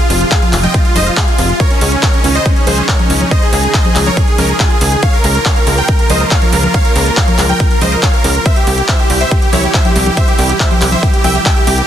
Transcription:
Already playing: C3 F3 G#3 F4
0.10 F1 F4, open hi-hat
0.21 F4, closed hi-hat
0.31 G#4 F5, kick, clap, closed hi-hat
0.42 F4, closed hi-hat, high conga
0.53 F1 F4, clap, open hi-hat
0.63 D#5 G5, closed hi-hat, high conga
0.74 F4, kick, closed hi-hat
0.85 F4, closed hi-hat
0.96 F1 C5 D#5, open hi-hat, high conga
1.06 F4, closed hi-hat
1.17 G#4 F5, kick, clap, closed hi-hat
1.28 F4, closed hi-hat
1.38 F1 F4, open hi-hat
1.49 F4, closed hi-hat
1.60 C#3 D#3 D#4 A#4 C#5, kick, closed hi-hat
1.71 C#4, closed hi-hat
1.81 C#2 C#4, open hi-hat
1.92 C#4, closed hi-hat
2.03 A#4 C#5, kick, clap, closed hi-hat
2.14 C#4, closed hi-hat
2.24 C#2 C#4, open hi-hat
2.35 C5 D#5, closed hi-hat
2.46 C#4, kick, closed hi-hat
2.56 C#4, closed hi-hat
2.67 C#2 G#4 C5, open hi-hat, high conga
2.78 C#4, closed hi-hat
2.88 A#4 C#5, kick, clap, closed hi-hat
2.99 C#4, closed hi-hat, high conga
3.10 C#2 C#4, open hi-hat
3.21 C#4, closed hi-hat, high conga
3.31 C5 D#5, kick, closed hi-hat
3.42 G#4, closed hi-hat
3.53 C#2 G#4, open hi-hat
3.63 G#4, closed hi-hat
3.74 C5 D#5, kick, clap, closed hi-hat
3.85 G#4, closed hi-hat, high conga
3.95 C#2 G#4, clap, open hi-hat
4.06 A#4 C#5, closed hi-hat, high conga
4.17 G#4, kick, closed hi-hat
4.27 G#4, closed hi-hat
4.38 C#2 C#4 A#4, open hi-hat, high conga
4.49 G#4, closed hi-hat
4.60 F4 G#4, kick, clap, closed hi-hat
4.70 G#4, closed hi-hat
4.81 C#2 G#4, open hi-hat
4.92 G#4, closed hi-hat
5.03 F3 A#3 F4 C#5 F5, kick, closed hi-hat
5.13 A#4, closed hi-hat
5.24 C#2 A#4, open hi-hat
5.35 A#4, closed hi-hat
5.45 C#5 F5, kick, clap, closed hi-hat
5.56 A#4, closed hi-hat
5.67 C#2 A#4, open hi-hat
5.78 A#4 G5, closed hi-hat
5.88 A#4, kick, closed hi-hat
5.99 A#4, closed hi-hat
6.10 C#2 C5 D#5, open hi-hat, high conga
6.20 A#4, closed hi-hat
6.31 C#5 F5, kick, clap, closed hi-hat
6.42 A#4, closed hi-hat, high conga
6.53 C#2 A#4, open hi-hat
6.63 A#4, closed hi-hat, high conga
6.74 C#5 F5, kick, closed hi-hat
6.85 A#4, closed hi-hat
6.96 C#2 A#4, open hi-hat
7.06 A#4, closed hi-hat
7.17 C#5 F5, kick, clap, closed hi-hat
7.28 A#4, closed hi-hat, high conga
7.38 C#2 A#4, clap, open hi-hat
7.49 A#4 G5, closed hi-hat, high conga
7.60 A#4, kick, closed hi-hat
7.71 A#4, closed hi-hat
7.81 C#2 C5 D#5, open hi-hat, high conga
7.92 A#4, closed hi-hat
8.03 C#5 F5, kick, clap, closed hi-hat
8.14 A#4, closed hi-hat
8.24 C#2 A#4, open hi-hat
8.35 A#4, closed hi-hat
8.46 C3 E3 G3 E4 C5 E5, kick, closed hi-hat
8.56 G4, closed hi-hat
8.67 C2 G4, open hi-hat
8.78 G4, closed hi-hat
8.88 C5 E5, kick, clap, closed hi-hat
8.99 G4, closed hi-hat
9.10 C2 G4, open hi-hat
9.21 C5 E5, closed hi-hat
9.31 G4, kick, closed hi-hat
9.42 G4, closed hi-hat
9.53 C2 E4 C#5, open hi-hat, high conga
9.64 G4, closed hi-hat
9.74 C5 E5, kick, clap, closed hi-hat
9.85 G4, closed hi-hat, high conga
9.96 C2 G4, open hi-hat
10.06 G4, closed hi-hat, high conga
10.17 C5 E5, kick, closed hi-hat
10.28 G4, closed hi-hat
10.39 C2 G4, open hi-hat
10.49 G4, closed hi-hat
10.60 C5 E5, kick, clap, closed hi-hat
10.71 G4, closed hi-hat, high conga
10.81 C2 G4, clap, open hi-hat
10.92 C5 E5, closed hi-hat, high conga
11.03 G4, kick, closed hi-hat
11.13 G4, closed hi-hat
11.24 C2 E5 G5, open hi-hat, high conga
11.35 G4, closed hi-hat
11.46 E5 G5, kick, clap, closed hi-hat
11.56 G4, closed hi-hat
11.67 C2 G4, open hi-hat
11.78 G4, closed hi-hat

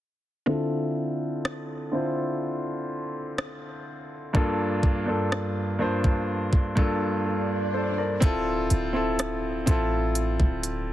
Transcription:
0.46 D3 C4 E4 F4 A4
1.45 cross-stick
1.92 D3 C4 E4 F4 C5
3.38 cross-stick
4.33 G2 A#3 D4 F4 A4, kick
4.83 kick
5.06 G2 A#3 D4 F4 A4
5.32 cross-stick
5.79 G2 A#3 D4 F4 C5
6.04 kick
6.53 kick
6.75 G2 A#3 D4 F4 A4, kick
7.26 F4 A4
7.74 A4 C5
7.98 A#4 D5
8.20 D1 C4 E4 F4 A4, kick, closed hi-hat
8.70 D1, closed hi-hat
8.93 C4 E4 F4 A4
9.19 cross-stick, closed hi-hat
9.66 A1 C4 E4 F4 A4, kick, closed hi-hat
10.15 closed hi-hat
10.40 D1, kick
10.63 closed hi-hat

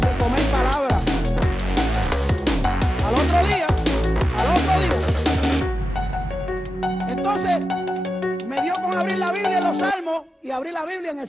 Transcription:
0.02 F#1 F#5, kick, closed hi-hat
0.20 F#5, kick, snare, closed hi-hat, open hi-hat
0.37 A1 C#5, snare, closed hi-hat
0.46 snare
0.54 F#4, closed hi-hat
0.63 snare, closed hi-hat
0.72 closed hi-hat
0.81 closed hi-hat
0.90 E1 F#5, kick, closed hi-hat
0.99 snare, closed hi-hat
1.07 F#5, snare, closed hi-hat
1.25 C#5, closed hi-hat
1.42 F#1 F#4, kick, closed hi-hat
1.51 snare
1.59 closed hi-hat
1.68 snare
1.77 A1 F#5, snare, closed hi-hat
1.86 snare
1.94 F#5, snare, closed hi-hat
2.03 snare, closed hi-hat
2.12 C#2 C#5, snare, closed hi-hat
2.20 snare, closed hi-hat
2.29 F#4, kick, closed hi-hat
2.38 closed hi-hat
2.47 snare, closed hi-hat
2.64 F#1 F#5, closed hi-hat
2.81 B1 F#5, kick, closed hi-hat
2.99 C#5, kick, snare, closed hi-hat, open hi-hat
3.16 D#2 F#4, snare, closed hi-hat
3.25 snare
3.34 closed hi-hat
3.42 snare, closed hi-hat
3.51 F#5, closed hi-hat
3.60 closed hi-hat
3.68 A1 F#5, kick, closed hi-hat
3.78 snare, closed hi-hat
3.86 C#5, snare, closed hi-hat
4.04 F#4, closed hi-hat
4.21 B1, kick, closed hi-hat
4.29 snare, closed hi-hat
4.38 F#5, snare, closed hi-hat
4.48 snare
4.56 D#2 F#5, snare, closed hi-hat
4.64 snare
4.73 C#5, closed hi-hat
4.82 snare, closed hi-hat
4.91 D#2 F#4, snare, closed hi-hat
4.99 snare, closed hi-hat
5.08 kick, snare, closed hi-hat
5.17 snare, closed hi-hat
5.26 F#5, snare, closed hi-hat
5.34 kick, snare
5.43 F#5, snare, closed hi-hat
5.52 snare
5.61 F#3 C#4 F#4, closed hi-hat, impact
5.78 closed hi-hat
5.96 F#5, closed hi-hat
6.13 F#5, closed hi-hat
6.22 closed hi-hat
6.30 C#5, closed hi-hat
6.48 F#4, closed hi-hat
6.57 closed hi-hat
6.65 closed hi-hat
6.83 F#5, closed hi-hat
7.00 F#5, closed hi-hat
7.09 closed hi-hat
7.18 C#5, closed hi-hat
7.35 F#4, closed hi-hat
7.53 closed hi-hat
7.61 closed hi-hat
7.70 F#5, closed hi-hat
7.87 F#5, closed hi-hat
7.96 closed hi-hat
8.05 C#5, closed hi-hat
8.22 F#4, closed hi-hat
8.40 G3 D4 A4, closed hi-hat
8.57 F#5, closed hi-hat
8.75 F#5, closed hi-hat
8.92 C#5, closed hi-hat
9.01 closed hi-hat
9.10 F#4, closed hi-hat
9.27 closed hi-hat
9.36 closed hi-hat
9.44 F#5, closed hi-hat
9.62 F#5, closed hi-hat
9.79 C#5, closed hi-hat

